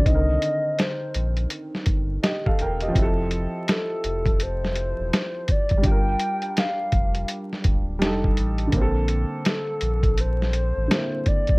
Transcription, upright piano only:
0.00 0.08 D3 soft
0.05 2.19 D#3 medium
0.05 2.18 C4 medium
0.10 2.21 D3 soft
0.14 2.23 A#4 medium
2.23 2.44 G4 medium
2.23 2.44 D#5 medium
2.46 2.59 A4 medium
2.46 2.59 F5 medium
2.61 2.82 A#4 medium
2.61 2.81 G5 medium
2.82 3.16 G4 soft
2.82 3.16 D#5 medium
2.88 5.77 F3 medium
2.92 5.79 C4 medium
2.97 5.81 E4 medium
3.02 5.84 A4 medium
5.78 7.94 G3 medium
5.82 7.96 D4 medium
5.87 7.98 F4 medium
5.91 8.01 A#4 medium
7.99 8.72 G3 medium
7.99 8.73 D4 medium
8.03 8.74 D#4 medium
8.03 8.76 A4 medium
8.67 10.83 D3 medium
8.72 10.86 A#3 medium
8.77 10.88 C4 medium
8.81 10.90 A4 medium
10.88 11.56 D3 soft
10.88 11.58 A#3 soft
10.92 11.58 C4 soft
10.92 11.58 E4 medium

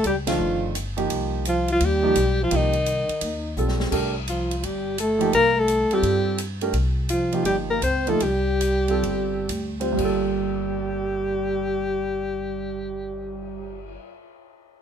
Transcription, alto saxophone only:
0.07 0.17 G4 medium
0.28 0.72 F4 medium
1.49 1.69 F4 medium
1.73 1.87 F4 medium
1.85 2.41 G4 medium
2.44 2.58 F4 medium
2.56 3.59 D#4 medium
4.30 4.59 F4 medium
4.59 4.66 F4 medium
4.65 4.99 G4 medium
5.00 5.32 A4 medium
5.35 5.61 A#4 loud
5.59 5.96 A4 medium
5.94 6.40 G4 medium
7.10 7.43 F4 medium
7.46 7.56 G4 medium
7.70 7.82 A#4 medium
7.84 8.11 C5 medium
8.09 8.25 A4 medium
8.23 9.80 G4 medium
9.98 13.97 G4 medium

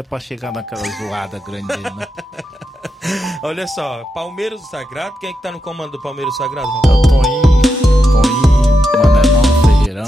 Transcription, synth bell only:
0.44 0.81 G5 loud
0.84 1.01 A5 medium
1.04 1.41 B5 medium
1.44 1.61 C6 medium
1.64 1.81 D6 medium
1.84 2.01 B5 medium
2.04 2.41 B5 medium
2.44 2.61 D6 medium
2.64 3.01 C6 medium
3.04 3.21 B5 medium
3.24 3.61 A5 medium
3.64 4.01 G5 medium
4.04 4.21 A5 medium
4.24 4.61 B5 medium
4.64 4.81 C6 medium
4.84 5.01 D6 medium
5.04 5.21 B5 medium
5.24 5.62 B5 loud
5.64 5.81 D6 medium
5.84 6.01 C6 medium
6.24 6.62 B5 medium
6.64 6.81 A5 medium
6.84 7.21 G5 loud
7.24 7.41 A5 medium
7.44 7.81 B5 medium
7.84 8.01 C6 medium
8.04 8.21 D6 medium
8.24 8.41 B5 medium
8.44 8.81 B5 medium
8.84 9.01 D6 medium
9.04 9.41 C6 medium
9.44 9.61 B5 medium
9.64 9.86 A5 medium

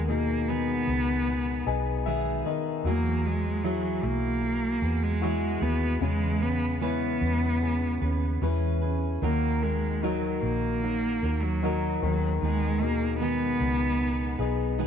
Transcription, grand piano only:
0.00 2.41 D#3 medium
0.08 0.85 B2 soft
0.08 0.85 D#4 soft
0.08 0.86 G#4 soft
1.66 2.43 B3 soft
1.66 2.43 G#4 soft
1.66 2.43 D#5 soft
1.66 2.03 G#5 medium
2.06 2.42 E5 medium
2.46 2.84 D#3 medium
2.46 2.82 D#5 soft
2.85 5.97 F#3 medium
3.64 4.40 E4 soft
3.64 4.41 F#4 soft
3.64 4.41 G#4 soft
5.21 5.99 E4 soft
5.21 5.99 F#4 soft
5.21 5.99 G#4 soft
6.01 9.18 C#3 medium
6.81 7.59 C#4 soft
6.81 7.59 E4 soft
6.81 7.60 B4 soft
8.42 9.20 C#4 soft
8.42 9.20 E4 soft
8.42 9.20 B4 soft
9.22 11.99 D#3 medium
10.03 10.81 D#4 soft
10.03 10.81 F#4 soft
10.03 10.81 A#4 soft
11.63 12.01 D#4 soft
11.63 12.01 F#4 soft
11.63 12.02 A#4 soft
12.03 14.87 D#3 medium
12.81 13.58 B2 soft
12.81 13.58 D#4 soft
12.81 13.58 G#4 soft
14.39 14.87 B3 soft
14.39 14.87 D#4 soft
14.39 14.87 G#4 soft

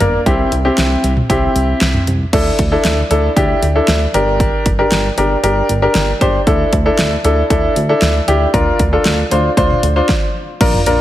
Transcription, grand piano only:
0.00 0.18 A#3 medium
0.00 0.18 D4 medium
0.00 0.18 A#4 medium
0.26 0.53 C4 medium
0.26 0.53 E4 medium
0.26 0.53 G4 medium
0.65 1.09 C4 medium
0.65 1.10 E4 medium
0.65 1.10 G4 medium
1.30 2.01 C4 medium
1.30 2.01 E4 medium
1.30 2.01 G4 medium
2.33 2.60 D4 medium
2.33 2.60 E4 medium
2.33 2.60 A4 medium
2.72 2.99 D4 medium
2.72 2.99 E4 medium
2.72 2.99 A4 medium
3.11 3.29 D4 medium
3.11 3.29 E4 medium
3.11 3.29 A4 medium
3.37 3.63 D4 medium
3.37 3.63 E4 medium
3.37 3.63 G4 loud
3.75 4.02 D4 medium
3.75 4.02 E4 medium
3.75 4.02 A4 medium
4.14 4.66 D4 medium
4.14 4.66 G4 medium
4.14 4.66 A#4 loud
4.79 5.06 D4 medium
4.79 5.06 G4 medium
4.79 5.06 A#4 medium
5.18 5.36 D4 medium
5.18 5.35 G4 medium
5.18 5.36 A#4 medium
5.43 5.70 D4 medium
5.43 5.70 G4 medium
5.43 5.70 A#4 loud
5.82 6.09 D4 medium
5.82 6.09 G4 medium
5.82 6.09 A#4 loud
6.21 6.39 D4 medium
6.21 6.39 G4 medium
6.21 6.39 C5 medium
6.47 6.74 D4 medium
6.47 6.74 E4 medium
6.47 6.74 A4 medium
6.86 7.12 D4 medium
6.86 7.12 E4 medium
6.86 7.12 A4 medium
7.25 7.42 D4 medium
7.25 7.42 E4 medium
7.25 7.42 A4 medium
7.50 7.77 D4 medium
7.50 7.77 E4 medium
7.50 7.77 A4 loud
7.89 8.16 D4 medium
7.89 8.16 E4 medium
7.89 8.16 A4 loud
8.28 8.46 D4 medium
8.28 8.46 E4 medium
8.28 8.46 G4 loud
8.54 8.81 D4 medium
8.54 8.81 F4 medium
8.54 8.81 A#4 medium
8.93 9.19 D4 medium
8.93 9.19 F4 medium
8.93 9.19 A4 medium
9.31 9.49 D4 medium
9.31 9.49 F4 medium
9.31 9.49 C5 medium
9.57 9.84 D4 medium
9.57 9.84 F4 medium
9.57 9.84 C5 loud
9.96 10.09 D4 medium
9.96 10.09 F4 medium
9.96 10.09 C5 medium
10.61 10.79 D4 medium
10.61 10.79 F4 medium
10.61 10.79 A#4 medium
10.87 11.01 D4 medium
10.87 11.01 F4 medium
10.87 11.01 A#4 loud

